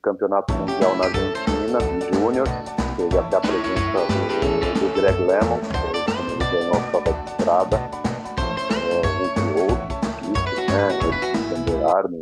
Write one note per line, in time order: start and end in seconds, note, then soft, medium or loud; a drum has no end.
0.48 0.61 A1 loud
0.48 0.69 A2 medium
0.48 0.69 E3 medium
0.48 0.69 A3 medium
0.48 0.68 C#4 medium
0.48 0.66 E4 medium
0.48 0.61 C#5 loud
0.48 0.61 E5 loud
0.48 0.61 A5 loud
0.48 kick loud
0.48 closed hi-hat medium
0.68 0.80 C#4 soft
0.68 0.81 E4 medium
0.68 0.81 G4 medium
0.68 0.77 C#5 medium
0.68 0.77 E5 medium
0.68 0.77 F#5 medium
0.68 muted upright bass stroke medium
0.68 closed hi-hat medium
0.80 0.94 C#2 medium
0.80 1.01 A2 medium
0.80 1.02 E3 medium
0.80 1.02 A3 medium
0.80 1.01 C#4 medium
0.80 1.03 E4 medium
0.80 1.00 E4 medium
0.80 0.94 A5 medium
0.80 snare loud
0.80 closed hi-hat medium
1.01 1.09 E2 loud
1.01 1.13 A3 soft
1.01 1.14 C#4 soft
1.01 1.14 E4 medium
1.01 1.14 G4 medium
1.01 1.10 C#5 medium
1.01 1.10 E5 medium
1.01 1.10 A5 medium
1.01 closed hi-hat medium
1.13 1.27 F#2 medium
1.13 1.34 E3 medium
1.13 1.35 A3 medium
1.13 1.34 C#4 medium
1.13 1.33 E4 medium
1.13 1.34 A4 medium
1.13 1.27 C#5 medium
1.13 1.27 E5 medium
1.13 1.27 A5 medium
1.13 kick loud
1.13 closed hi-hat medium
1.34 1.46 A3 soft
1.34 1.47 C#4 soft
1.34 1.47 E4 soft
1.34 1.47 C5 medium
1.34 1.43 C#5 medium
1.34 1.43 E5 medium
1.34 1.43 A5 medium
1.34 muted upright bass stroke medium
1.34 closed hi-hat medium
1.47 1.59 C#2 loud
1.47 1.67 A2 medium
1.47 1.68 E3 medium
1.47 1.68 A3 medium
1.47 1.66 C#4 medium
1.47 1.65 E4 medium
1.47 2.43 A4 medium
1.47 1.59 C#5 medium
1.47 1.60 E5 medium
1.47 1.60 A5 loud
1.47 snare loud
1.47 closed hi-hat medium
1.66 1.78 A3 soft
1.66 1.80 C#4 medium
1.66 1.79 E4 medium
1.66 1.75 C#5 medium
1.66 1.76 E5 medium
1.66 1.76 A5 medium
1.66 muted upright bass stroke medium
1.66 closed hi-hat medium
1.79 1.92 D2 loud
1.79 2.00 D3 medium
1.79 2.00 A3 medium
1.79 1.99 D4 medium
1.79 1.97 F#4 medium
1.79 1.93 D5 loud
1.79 1.93 F#5 medium
1.79 1.93 A5 loud
1.79 kick loud
1.79 closed hi-hat medium
1.98 2.11 A3 soft
1.98 2.11 D4 medium
1.98 2.12 F#4 medium
1.98 2.08 D5 loud
1.98 2.08 F#5 loud
1.98 2.08 A5 loud
1.98 muted upright bass stroke medium
1.98 closed hi-hat medium
2.11 2.26 F#2 loud
2.11 2.33 D3 medium
2.11 2.33 A3 medium
2.11 2.32 D4 loud
2.11 2.30 F#4 loud
2.11 2.25 D5 medium
2.11 2.25 F#5 medium
2.11 2.26 A5 medium
2.11 snare loud
2.11 closed hi-hat medium
2.32 2.41 A2 medium
2.32 2.43 A3 soft
2.32 2.44 D4 medium
2.32 2.45 F#4 medium
2.32 2.40 D5 medium
2.32 2.41 F#5 medium
2.32 2.41 A5 medium
2.32 closed hi-hat medium
2.44 2.58 B2 medium
2.44 2.65 D3 medium
2.44 2.66 A3 medium
2.44 2.64 D4 medium
2.44 2.63 F#4 medium
2.44 2.58 D5 medium
2.44 2.58 F#5 medium
2.44 2.59 A5 loud
2.44 kick loud
2.44 closed hi-hat medium
2.64 2.76 A3 medium
2.64 2.77 D4 medium
2.64 2.77 F#4 medium
2.64 2.74 D5 medium
2.64 2.74 F#5 medium
2.64 2.74 A5 loud
2.64 muted upright bass stroke medium
2.64 closed hi-hat medium
2.77 2.91 B1 loud
2.77 2.98 D3 medium
2.77 2.98 A3 medium
2.77 2.97 D4 medium
2.77 2.96 F#4 loud
2.77 2.91 D5 medium
2.77 2.91 F#5 medium
2.77 2.91 B5 loud
2.77 snare loud
2.77 closed hi-hat medium
2.97 3.10 A3 medium
2.97 3.11 D4 medium
2.97 3.10 F#4 medium
2.97 3.07 D5 medium
2.97 3.07 F#5 medium
2.97 3.07 A5 medium
2.97 muted upright bass stroke medium
2.97 closed hi-hat medium
3.10 3.23 A1 medium
3.10 3.31 A2 medium
3.10 3.31 E3 medium
3.10 3.31 A3 medium
3.10 3.30 C#4 medium
3.10 3.29 E4 loud
3.10 3.24 C#5 loud
3.10 3.24 E5 loud
3.10 3.24 A5 loud
3.10 kick loud
3.10 closed hi-hat medium
3.30 3.43 A3 soft
3.30 3.43 C#4 medium
3.30 3.43 E4 medium
3.30 3.39 C#5 loud
3.30 3.39 E5 loud
3.30 3.39 A5 loud
3.30 muted upright bass stroke medium
3.30 closed hi-hat medium
3.43 3.56 C#2 medium
3.43 3.64 A2 medium
3.43 3.64 E3 medium
3.43 3.64 A3 medium
3.43 3.64 C#4 medium
3.43 3.62 E4 medium
3.43 3.63 C#5 loud
3.43 snare loud
3.43 closed hi-hat medium
3.63 3.72 E2 loud
3.63 3.75 A3 soft
3.63 3.76 C#4 medium
3.63 3.76 E4 medium
3.63 3.74 E4 medium
3.63 3.75 C#5 medium
3.63 3.72 C#5 medium
3.63 3.72 E5 medium
3.63 3.72 A5 medium
3.63 closed hi-hat medium
3.75 3.89 F#2 medium
3.75 3.97 E3 medium
3.75 3.97 A3 medium
3.75 3.96 C#4 medium
3.75 3.95 E4 medium
3.75 3.96 C#5 loud
3.75 3.89 C#5 medium
3.75 3.89 E5 medium
3.75 kick loud
3.75 closed hi-hat loud
3.95 4.09 C#4 medium
3.95 4.09 E4 medium
3.95 4.08 G4 medium
3.95 4.09 B4 medium
3.95 4.05 C#5 medium
3.95 4.05 E5 medium
3.95 4.05 A5 medium
3.95 muted upright bass stroke medium
3.95 closed hi-hat medium
4.09 4.22 G2 medium
4.09 4.30 A2 medium
4.09 4.30 E3 medium
4.09 4.30 A3 medium
4.09 4.29 C#4 medium
4.09 4.27 E4 medium
4.09 4.28 G4 medium
4.09 4.28 B4 medium
4.09 4.22 C#5 medium
4.09 4.22 E5 medium
4.09 snare loud
4.09 closed hi-hat medium
4.29 4.41 C#4 soft
4.29 4.42 E4 soft
4.29 4.41 G4 medium
4.29 4.42 B4 medium
4.29 4.37 C#5 medium
4.29 4.37 E5 medium
4.29 4.37 A5 medium
4.29 muted upright bass stroke medium
4.29 closed hi-hat medium
4.41 4.55 A1 loud
4.41 4.62 A2 medium
4.41 4.62 E3 medium
4.41 4.63 A3 medium
4.41 4.60 C#4 medium
4.41 4.62 C#4 medium
4.41 4.61 E4 medium
4.41 4.61 A4 medium
4.41 4.54 C#5 loud
4.41 4.54 E5 medium
4.41 4.55 A5 loud
4.41 kick loud
4.41 closed hi-hat medium
4.61 4.74 C#4 medium
4.61 4.75 C#4 medium
4.61 4.75 E4 medium
4.61 4.74 A4 medium
4.61 4.70 C#5 loud
4.61 4.70 E5 medium
4.61 4.70 B5 medium
4.61 muted upright bass stroke medium
4.61 kick medium
4.61 closed hi-hat medium
4.75 4.88 C#2 medium
4.75 4.95 A2 medium
4.75 4.96 E3 medium
4.75 4.96 A3 medium
4.75 4.94 C#4 medium
4.75 4.95 C#4 medium
4.75 4.93 E4 medium
4.75 4.94 A4 medium
4.75 4.88 A5 medium
4.75 snare loud
4.75 closed hi-hat medium
4.94 5.04 E2 loud
4.94 5.06 A3 soft
4.94 5.07 C#4 soft
4.94 5.08 E4 medium
4.94 5.59 A4 medium
4.94 5.03 C#5 medium
4.94 5.04 E5 medium
4.94 5.04 B5 medium
4.94 closed hi-hat medium
5.07 5.20 F#2 medium
5.07 5.28 E3 medium
5.07 5.28 A3 medium
5.07 5.27 C#4 medium
5.07 5.26 E4 medium
5.07 5.20 C#5 medium
5.07 5.20 E5 medium
5.07 5.21 A5 medium
5.07 kick loud
5.07 closed hi-hat medium
5.27 5.39 A3 soft
5.27 5.40 C#4 soft
5.27 5.40 E4 soft
5.27 5.36 C#5 medium
5.27 5.36 E5 medium
5.27 5.37 A5 medium
5.27 muted upright bass stroke medium
5.27 closed hi-hat medium
5.40 5.53 E2 medium
5.40 5.61 A2 medium
5.40 5.61 E3 medium
5.40 5.61 A3 medium
5.40 5.62 C#4 medium
5.40 5.60 E4 medium
5.40 5.54 C#5 medium
5.40 5.54 E5 medium
5.40 5.54 A5 loud
5.40 snare loud
5.40 closed hi-hat medium
5.61 5.73 A3 medium
5.61 5.74 C#4 medium
5.61 5.74 E4 medium
5.61 5.69 C#5 medium
5.61 5.70 E5 medium
5.61 5.70 A5 medium
5.61 muted upright bass stroke medium
5.61 snare medium
5.70 5.86 D2 loud
5.70 5.94 D3 medium
5.70 5.95 A3 medium
5.70 5.94 C5 loud
5.70 5.86 D5 loud
5.70 kick loud
5.70 floor tom medium
5.74 5.94 D4 medium
5.74 5.92 F#4 medium
5.74 5.87 F#5 loud
5.74 5.87 A5 loud
5.74 closed hi-hat medium
5.93 6.05 A3 soft
5.93 6.06 D4 medium
5.93 6.06 F#4 soft
5.93 6.02 D5 loud
5.93 6.06 D5 loud
5.93 6.02 F#5 medium
5.93 6.02 A5 medium
5.93 muted upright bass stroke medium
5.93 closed hi-hat medium
6.06 6.19 F#2 medium
6.06 6.27 D3 medium
6.06 6.27 A3 medium
6.06 6.27 D4 medium
6.06 6.26 F#4 medium
6.06 6.39 C5 medium
6.06 6.20 F#5 medium
6.06 snare loud
6.06 closed hi-hat medium
6.27 6.35 A2 loud
6.27 6.39 A3 soft
6.27 6.40 D4 soft
6.27 6.40 F#4 medium
6.27 6.35 D5 medium
6.27 6.35 F#5 medium
6.27 6.35 A5 medium
6.27 closed hi-hat medium
6.39 6.52 B2 medium
6.39 6.60 D3 medium
6.39 6.60 A3 medium
6.39 6.60 D4 medium
6.39 6.59 F#4 medium
6.39 6.52 D5 medium
6.39 7.04 D5 loud
6.39 6.52 F#5 medium
6.39 6.52 A5 medium
6.39 kick loud
6.39 closed hi-hat medium
6.60 6.72 A3 soft
6.60 6.72 D4 soft
6.60 6.73 F#4 medium
6.60 6.68 D5 medium
6.60 6.68 F#5 medium
6.60 6.68 A5 medium
6.60 muted upright bass stroke medium
6.60 closed hi-hat medium
6.72 6.85 B2 loud
6.72 6.93 D3 medium
6.72 6.94 A3 medium
6.72 6.93 D4 medium
6.72 6.91 F#4 medium
6.72 6.85 D5 medium
6.72 6.85 F#5 medium
6.72 6.85 A5 medium
6.72 snare loud
6.72 closed hi-hat medium
6.93 7.05 A3 medium
6.93 7.05 D4 medium
6.93 7.05 F#4 medium
6.93 7.01 D5 medium
6.93 7.01 F#5 medium
6.93 7.01 B5 medium
6.93 muted upright bass stroke medium
6.93 closed hi-hat medium
7.05 7.18 D2 medium
7.05 7.26 D3 medium
7.05 7.26 A3 medium
7.05 7.26 D4 loud
7.05 7.24 F#4 loud
7.05 7.18 D5 loud
7.05 7.18 F#5 loud
7.05 7.18 A5 loud
7.05 kick loud
7.05 closed hi-hat medium
7.25 7.38 A3 soft
7.25 7.38 D4 medium
7.25 7.38 F#4 medium
7.25 7.34 D5 loud
7.25 7.34 F#5 loud
7.25 7.34 A5 loud
7.25 muted upright bass stroke medium
7.25 closed hi-hat medium
7.38 7.51 F#2 medium
7.38 7.59 D3 loud
7.38 7.59 A3 medium
7.38 7.60 D4 loud
7.38 7.58 F#4 loud
7.38 7.51 D5 medium
7.38 7.51 A5 medium
7.38 snare loud
7.38 closed hi-hat medium
7.59 7.67 A2 medium
7.59 7.71 A3 soft
7.59 7.72 D4 medium
7.59 7.72 F#4 medium
7.59 7.67 D5 medium
7.59 7.67 F#5 medium
7.59 7.67 A5 medium
7.59 closed hi-hat medium
7.71 7.84 B2 medium
7.71 7.92 D3 medium
7.71 7.93 A3 medium
7.71 7.92 D4 medium
7.71 7.91 F#4 medium
7.71 7.84 D5 medium
7.71 7.84 F#5 medium
7.71 7.85 A5 loud
7.71 kick loud
7.71 closed hi-hat medium
7.92 8.04 A3 soft
7.92 8.04 D4 medium
7.92 8.05 F#4 medium
7.92 8.00 D5 loud
7.92 8.00 F#5 medium
7.92 8.00 B5 loud
7.92 muted upright bass stroke medium
7.92 closed hi-hat medium
8.04 8.17 B2 medium
8.04 8.25 D3 medium
8.04 8.25 A3 medium
8.04 8.24 D4 medium
8.04 8.23 F#4 medium
8.04 8.17 D5 loud
8.04 8.17 F#5 loud
8.04 8.17 A5 loud
8.04 snare loud
8.04 closed hi-hat medium
8.24 8.37 A3 medium
8.24 8.38 D4 medium
8.24 8.37 F#4 medium
8.24 8.32 D5 medium
8.24 8.32 F#5 medium
8.24 8.33 B5 medium
8.24 muted upright bass stroke medium
8.24 closed hi-hat medium
8.37 8.50 A1 loud
8.37 8.58 A2 medium
8.37 8.58 E3 medium
8.37 8.58 A3 medium
8.37 8.56 C#4 medium
8.37 8.55 E4 medium
8.37 8.56 C5 loud
8.37 8.50 C#5 loud
8.37 8.50 E5 medium
8.37 8.50 A5 loud
8.37 kick loud
8.37 closed hi-hat medium
8.57 8.69 A3 soft
8.57 8.69 C#4 soft
8.57 8.69 E4 medium
8.57 8.70 C5 medium
8.57 8.65 C#5 medium
8.57 8.66 E5 medium
8.57 8.66 A5 medium
8.57 closed hi-hat medium
8.69 8.83 C#2 medium
8.69 8.90 A2 medium
8.69 8.91 E3 medium
8.69 8.90 A3 medium
8.69 8.90 C#4 medium
8.69 8.88 E4 medium
8.69 9.03 C5 loud
8.69 8.83 C#5 medium
8.69 8.83 E5 medium
8.69 8.83 A5 medium
8.69 snare loud
8.69 closed hi-hat medium
8.89 8.99 E2 loud
8.89 9.02 A3 soft
8.89 9.02 C#4 medium
8.89 9.03 E4 medium
8.89 8.98 C#5 medium
8.89 8.99 E5 medium
8.89 8.99 A5 medium
8.89 closed hi-hat medium
9.02 9.16 F#2 medium
9.02 9.23 E3 medium
9.02 9.24 A3 medium
9.02 9.23 C#4 medium
9.02 9.21 E4 medium
9.02 9.16 C#5 medium
9.02 9.68 C#5 loud
9.02 9.16 E5 medium
9.02 9.16 A5 medium
9.02 kick loud
9.02 closed hi-hat medium
9.23 9.35 A3 soft
9.23 9.36 C#4 medium
9.23 9.36 E4 soft
9.23 9.32 C#5 medium
9.23 9.32 E5 medium
9.23 9.32 A5 medium
9.23 muted upright bass stroke medium
9.23 closed hi-hat medium
9.35 9.49 G2 loud
9.35 9.56 A2 medium
9.35 9.57 E3 medium
9.35 9.57 A3 medium
9.35 9.56 C#4 medium
9.35 9.54 E4 medium
9.35 9.49 C#5 medium
9.35 9.49 E5 medium
9.35 9.49 A5 loud
9.35 snare loud
9.35 closed hi-hat medium
9.55 9.67 A3 soft
9.55 9.68 C#4 medium
9.55 9.68 E4 medium
9.55 9.64 C#5 medium
9.55 9.64 E5 medium
9.55 9.65 A5 medium
9.55 muted upright bass stroke medium
9.55 snare soft
9.55 closed hi-hat medium
9.68 9.82 A1 medium
9.68 9.89 A2 loud
9.68 9.90 E3 medium
9.68 9.90 A3 medium
9.68 9.89 C#4 medium
9.68 9.88 E4 loud
9.68 9.81 C#5 loud
9.68 9.82 E5 loud
9.68 9.82 F#5 loud
9.68 kick loud
9.68 closed hi-hat medium
9.89 10.01 A3 soft
9.89 10.02 C#4 medium
9.89 10.02 E4 medium
9.89 9.97 C#5 loud
9.89 9.98 E5 loud
9.89 9.98 A5 loud
9.89 muted upright bass stroke medium
9.89 kick medium
9.89 closed hi-hat medium
10.02 10.15 C#2 medium
10.02 10.23 A2 medium
10.02 10.23 E3 medium
10.02 10.23 A3 medium
10.02 10.23 C#4 medium
10.02 10.21 E4 medium
10.02 10.15 C#5 medium
10.02 10.15 E5 medium
10.02 snare loud
10.02 closed hi-hat medium
10.22 10.31 E2 medium
10.22 10.35 A3 medium
10.22 10.36 C#4 medium
10.22 10.35 E4 medium
10.22 10.31 C#5 medium
10.22 10.31 E5 medium
10.22 10.31 A5 medium
10.22 closed hi-hat medium
10.35 10.48 F#2 medium
10.35 10.56 E3 medium
10.35 10.57 A3 medium
10.35 10.56 C#4 medium
10.35 10.55 E4 medium
10.35 10.46 C#5 loud
10.35 10.48 E5 medium
10.35 10.48 B5 medium
10.35 kick loud
10.35 closed hi-hat medium
10.47 10.57 B4 loud
10.56 10.67 A3 soft
10.56 10.68 C#4 soft
10.56 10.68 E4 medium
10.56 10.68 F#4 medium
10.56 10.63 C#5 medium
10.56 10.64 E5 medium
10.56 10.64 A5 medium
10.56 muted upright bass stroke medium
10.56 closed hi-hat medium
10.68 10.81 G2 medium
10.68 10.89 A2 medium
10.68 10.89 E3 medium
10.68 10.89 A3 medium
10.68 10.89 C#4 medium
10.68 10.87 E4 medium
10.68 10.81 C#5 medium
10.68 10.78 C#5 medium
10.68 10.81 E5 medium
10.68 10.81 B5 medium
10.68 snare loud
10.68 closed hi-hat medium
10.79 10.90 B4 medium
10.88 11.02 A3 soft
10.88 11.02 C#4 soft
10.88 11.01 E4 medium
10.88 11.01 F#4 medium
10.88 10.96 C#5 medium
10.88 10.96 E5 medium
10.88 10.96 A5 medium
10.88 muted upright bass stroke medium
10.88 closed hi-hat medium
11.00 11.14 E1 loud
11.00 11.22 E2 medium
11.00 11.22 B2 medium
11.00 11.22 E3 medium
11.00 11.22 G#3 medium
11.00 11.22 B3 medium
11.00 11.21 E4 medium
11.00 11.14 B4 loud
11.00 11.12 C#5 medium
11.00 11.14 E5 loud
11.00 11.14 G#5 loud
11.00 kick loud
11.00 closed hi-hat medium
11.12 11.23 B4 medium
11.22 11.34 E3 soft
11.22 11.34 G#3 soft
11.22 11.34 B3 medium
11.22 11.34 E4 medium
11.22 11.34 F#4 loud
11.22 11.29 B4 medium
11.22 11.30 E5 medium
11.22 11.30 G#5 loud
11.22 muted upright bass stroke medium
11.22 closed hi-hat medium
11.34 11.47 G#1 medium
11.34 11.55 E2 medium
11.34 11.55 B2 medium
11.34 11.55 E3 medium
11.34 11.55 G#3 medium
11.34 11.54 B3 medium
11.34 11.93 E4 loud
11.34 11.53 E4 loud
11.34 11.47 B4 medium
11.34 11.47 G#5 medium
11.34 snare loud
11.34 closed hi-hat medium
11.54 11.63 B1 loud
11.54 11.65 E3 soft
11.54 11.66 G#3 soft
11.54 11.67 B3 medium
11.54 11.67 E4 medium
11.54 11.62 B4 medium
11.54 11.63 E5 medium
11.54 11.63 G#5 medium
11.54 closed hi-hat medium
11.66 11.80 C#2 medium
11.66 11.88 E3 medium
11.66 11.88 G#3 medium
11.66 11.88 B3 medium
11.66 11.86 E4 medium
11.66 11.80 B4 medium
11.66 11.80 E5 medium
11.66 11.80 G#5 medium
11.66 kick loud
11.66 closed hi-hat medium
11.87 11.93 G#3 medium
11.87 11.93 B3 medium
11.87 11.93 E4 medium
11.87 11.93 B4 loud
11.87 11.93 E5 medium
11.87 11.93 B5 loud
11.87 muted upright bass stroke medium
11.87 closed hi-hat medium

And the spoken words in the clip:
campeonato mundial na Argentina de júniores teve até a presença do, do Greg Lemon, que foi quando ele ganhou a prova de estrada, é, entre outros ciclistas, né, Eric Van